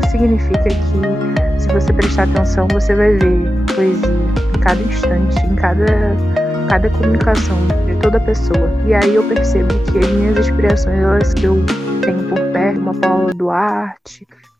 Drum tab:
CP |------------x---|------x-----x---|------------x---|------x-----x---|
SD |----o-------o---|------o---oro---|-----------ro---|------o---oro---|
BD |o--o----o--o--o-|o--o------oo----|o--o----o--o--o-|o--o------oo----|

CP |------x---------|
SD |----o-o---------|
BD |o--o------------|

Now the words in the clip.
Significa que se você prestar atenção, você vai ver poesia em cada instante, em cada cada comunicação de toda pessoa. E aí eu percebo que as minhas inspirações, elas que eu tenho por perto, como a Paula Duarte,